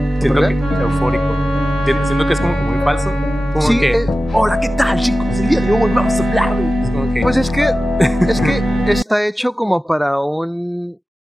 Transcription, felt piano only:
0.00 0.28 D3 soft
0.00 0.72 D4 soft
0.00 0.11 B4 soft
0.28 0.70 D3 soft
0.70 2.34 F#2 soft
1.13 1.80 C#5 soft
1.56 2.22 D4 soft
1.97 2.63 C#4 soft
2.39 4.03 F#2 soft
2.81 3.48 C#5 soft
3.23 3.90 D4 soft
3.65 4.07 C#3 soft
4.08 5.63 E2 medium
4.49 5.12 E5 soft
4.89 5.51 B3 soft
5.29 5.91 B2 medium
5.67 6.29 B3 soft
6.05 6.68 E5 soft
6.44 7.07 B3 medium
6.83 7.45 B2 soft
7.22 8.74 E2 medium
7.61 8.24 E5 medium
8.00 8.63 B3 medium
8.39 9.01 B2 medium
8.79 9.02 B3 medium

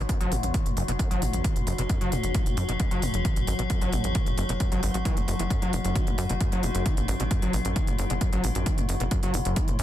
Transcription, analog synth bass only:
0.21 0.29 A1 medium
0.32 0.40 A1 loud
0.43 0.52 A1 medium
0.66 0.74 F#1 medium
0.77 0.86 F#1 loud
0.89 0.97 F#1 medium
1.11 1.19 A1 medium
1.22 1.31 A1 medium
1.34 1.42 A1 medium
1.56 1.64 F#1 medium
1.67 1.76 F#1 loud
1.79 1.87 F#1 loud
2.01 2.09 F#1 medium
2.12 2.21 F#1 loud
2.24 2.32 F#1 medium
2.46 2.54 F#1 medium
2.57 2.66 F#2 loud
2.69 2.77 F#1 medium
2.91 3.00 F#1 medium
3.02 3.11 F#1 loud
3.14 3.22 F#1 medium
3.37 3.45 A1 medium
3.48 3.56 A1 loud
3.59 3.67 A1 loud
3.82 3.90 A1 medium
3.93 4.01 A1 loud
4.04 4.12 A1 medium
4.27 4.35 F#1 medium
4.38 4.46 F#1 loud
4.49 4.58 F#1 medium
4.72 4.80 A1 medium
4.83 4.92 A1 loud
4.94 5.03 A1 medium
5.17 5.25 F#1 medium
5.28 5.37 F#1 loud
5.39 5.48 F#1 medium
5.62 5.70 F#1 medium
5.73 5.82 F#1 loud
5.85 5.93 F#1 medium
6.07 6.15 F#1 medium
6.18 6.27 F#2 loud
6.30 6.38 F#1 medium
6.52 6.60 F#1 medium
6.63 6.72 F#1 medium
6.75 6.83 F#1 medium
6.97 7.06 A1 medium
7.08 7.17 A1 loud
7.20 7.28 A1 medium
7.42 7.51 A1 medium
7.53 7.62 A1 loud
7.65 7.73 A1 medium
7.87 7.96 F#1 medium
7.99 8.07 F#1 loud
8.10 8.18 F#1 medium
8.33 8.41 A1 medium
8.44 8.52 A1 medium
8.55 8.64 A1 medium
8.78 8.86 F#1 medium
8.89 8.97 F#1 loud
9.00 9.09 F#1 medium
9.23 9.31 F#1 medium
9.34 9.43 F#1 loud
9.46 9.54 F#1 medium
9.68 9.76 F#1 medium

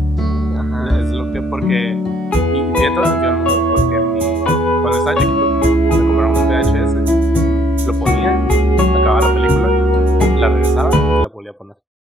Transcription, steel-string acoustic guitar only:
0.00 2.30 D3 medium
0.00 1.61 F#3 medium
0.18 2.33 A3 soft
0.90 2.30 D4 soft
1.61 2.30 F#3 soft
2.05 2.30 F#4 soft
2.33 2.99 E2 medium
2.33 3.47 B3 soft
2.76 3.04 G#4 medium
3.04 3.70 E3 medium
3.04 4.20 G#4 medium
3.48 4.47 B3 soft
3.76 4.42 B2 medium
4.21 5.20 G#4 medium
4.48 5.14 E3 medium
4.48 5.17 B3 medium
5.19 5.85 C#3 medium
5.19 6.35 C#4 soft
5.19 5.62 E4 medium
5.64 5.91 E4 medium
5.91 6.57 E3 medium
5.91 7.06 E4 medium
6.36 7.35 C#4 soft
6.63 7.29 G#2 medium
7.07 8.07 E4 medium
7.35 8.01 E3 medium
7.35 8.03 C#4 medium
8.06 8.72 C#3 medium
8.06 9.21 A#3 medium
8.06 8.49 C#4 medium
8.50 9.92 C#4 soft
8.77 9.43 F#3 medium
8.77 10.89 G#4 medium
9.22 10.20 A#3 medium
9.49 10.15 C#3 medium
9.94 10.89 C#4 medium
10.20 10.86 F#3 medium
10.20 10.89 A#3 medium
10.92 11.24 D3 medium
10.92 11.24 A3 medium
10.92 11.24 D4 medium
10.92 11.24 F#4 medium

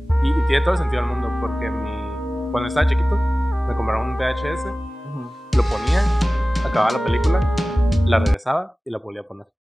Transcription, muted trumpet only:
0.10 0.78 A#4 loud
0.77 1.12 G#4 medium
1.11 1.48 G4 medium
1.47 2.48 D#4 medium
2.84 3.54 A#4 medium
3.52 4.21 G4 medium
4.20 4.87 C5 medium
5.54 6.24 G#4 medium
6.23 6.94 C5 loud
6.92 7.29 A#4 loud
7.27 7.94 G#4 medium
8.28 8.34 G#4 medium

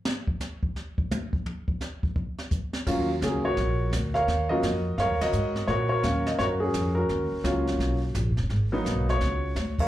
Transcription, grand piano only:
2.87 3.07 F#3 medium
2.87 3.07 A#3 medium
2.87 3.07 C#4 medium
2.87 3.07 F4 medium
3.23 3.43 F#3 medium
3.23 3.43 A#3 medium
3.23 3.43 C#4 medium
3.23 3.43 G#4 medium
3.45 4.11 F#4 medium
3.45 4.11 A#4 medium
3.45 3.89 C#5 medium
4.14 4.49 A#4 medium
4.14 4.81 C#5 medium
4.14 4.51 F5 loud
4.49 4.62 F#3 medium
4.49 4.62 A#3 medium
4.49 4.62 C#4 medium
4.49 4.62 F4 medium
4.49 5.17 F#4 medium
4.49 4.99 A#4 medium
4.49 4.94 D#5 medium
4.98 5.21 A#4 medium
4.98 5.65 C#5 medium
4.98 5.19 F5 medium
5.21 5.68 F#4 medium
5.21 5.68 A#4 medium
5.21 5.70 D#5 loud
5.68 5.90 F#4 medium
5.68 5.90 A#4 medium
5.68 5.88 C#5 medium
5.89 6.39 F#4 medium
5.89 6.39 A#4 medium
5.89 6.26 C#5 medium
6.03 6.56 F#3 medium
6.03 6.56 A#3 medium
6.03 6.57 C#4 medium
6.03 6.57 F5 medium
6.27 6.32 D#5 medium
6.39 6.96 F#4 medium
6.39 6.93 A#4 medium
6.39 6.44 C#5 loud
6.60 6.96 C#4 medium
6.60 6.97 G#4 medium
6.95 7.43 C#4 soft
6.95 7.63 F#4 medium
6.95 7.62 A#4 medium
7.44 7.98 F#3 medium
7.44 7.98 A#3 medium
7.44 7.98 C#4 medium
7.44 7.98 F4 medium
8.72 9.18 F#3 medium
8.72 9.18 A#3 medium
8.72 9.18 B3 medium
8.72 9.19 D#4 medium
9.09 9.75 F#4 medium
9.09 9.79 C#5 medium
9.80 9.87 A#4 medium
9.80 9.87 C#5 medium
9.80 9.87 F5 medium

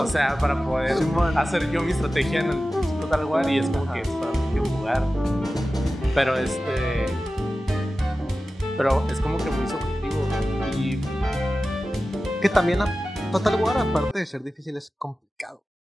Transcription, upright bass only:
0.08 0.19 E2 medium
0.19 0.28 D2 medium
0.28 0.38 A#1 medium
0.39 0.68 D2 medium
0.69 0.98 A1 medium
0.99 1.29 C#2 medium
1.30 1.59 D2 medium
1.60 1.90 A#1 medium
1.90 2.20 C2 medium
2.21 2.51 D2 medium
2.51 2.81 G2 medium
2.82 3.11 E2 medium
3.12 3.42 F#2 medium
3.43 3.72 G#2 medium
3.73 4.03 F2 medium
4.04 4.33 E2 loud
4.34 4.63 D2 medium
4.64 4.82 C2 loud
4.83 muted upright bass stroke soft
4.94 5.24 G1 medium
5.24 5.42 A#1 loud
5.43 muted upright bass stroke soft
5.54 5.84 C2 medium
5.84 6.14 E2 medium
6.15 6.45 F2 medium
6.45 6.75 G2 loud
6.76 6.94 C2 medium
6.95 muted upright bass stroke soft
7.06 7.24 E2 medium
7.25 muted upright bass stroke soft
7.37 7.67 A2 medium
7.67 7.97 G2 loud
7.98 8.28 D2 medium
8.28 8.58 F#2 medium
8.59 8.89 G2 medium
8.90 9.19 D2 loud
9.20 9.49 A#1 medium
9.49 9.67 A1 medium
9.80 10.10 E1 medium
10.10 10.40 G1 medium
10.41 10.71 A1 medium
10.71 11.01 C#2 medium
11.02 11.32 D2 medium
11.32 11.62 C2 medium
11.63 11.81 E2 medium
11.81 muted upright bass stroke soft
11.93 12.11 A2 medium
12.12 muted upright bass stroke soft
12.24 12.54 G2 medium
12.54 12.84 A#2 medium
12.85 13.15 F#2 medium
13.15 13.45 G#2 medium
13.46 13.75 F2 medium
13.76 14.06 D2 loud
14.07 14.11 C2 medium

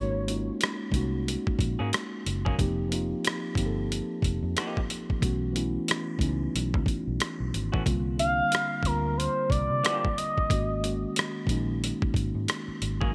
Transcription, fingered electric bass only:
0.00 0.49 G#1 medium
0.92 1.36 C2 medium
1.60 1.75 A#1 medium
1.80 1.91 G#2 medium
2.26 2.53 F#1 medium
2.59 3.13 F1 medium
3.56 3.99 G1 medium
4.23 4.39 F1 medium
4.43 4.54 F2 medium
5.23 5.77 B1 medium
6.19 6.47 C#2 medium
6.55 6.75 B1 medium
6.75 6.85 C#2 medium
7.07 7.18 B1 medium
7.40 7.51 B1 medium
7.54 7.69 G#1 medium
7.74 7.85 A1 medium
7.86 8.40 C2 medium
8.83 9.27 D2 medium
9.51 9.66 C2 medium
9.70 9.82 C3 medium
10.51 11.05 G#1 medium
11.47 11.91 A#1 medium
12.15 12.30 G#1 medium
12.35 12.46 G#2 medium
12.68 muted fingered electric bass stroke soft
12.82 13.08 G#1 medium

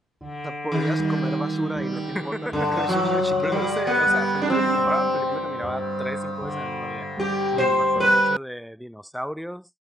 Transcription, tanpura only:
0.21 3.31 D3 soft
0.99 1.75 G3 soft
1.75 4.06 G3 soft
2.52 5.62 G2 soft
3.31 6.40 D3 soft
4.06 4.85 G3 medium
4.85 7.17 G3 soft
5.63 8.37 G2 soft
6.41 8.37 D3 soft
7.17 7.96 G3 soft
7.96 8.37 G3 soft

